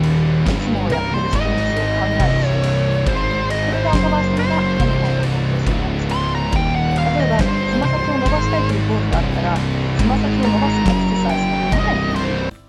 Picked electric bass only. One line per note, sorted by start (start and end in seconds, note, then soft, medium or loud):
0.00 0.43 D#1 medium
0.46 0.87 G1 loud
0.90 1.11 C1 medium
1.13 1.33 C1 medium
1.33 2.16 G#1 medium
2.20 3.03 C1 medium
3.06 3.89 G#1 medium
3.93 4.76 F#1 medium
4.80 5.63 C1 medium
5.67 6.49 C#1 medium
6.53 7.36 D#1 loud
7.39 7.80 G1 loud
7.83 8.03 C1 medium
8.05 8.25 C1 medium
8.26 9.09 G#1 medium
9.13 9.95 C1 medium
9.99 10.82 G#1 loud
10.86 11.68 F#1 loud
11.72 12.50 C1 medium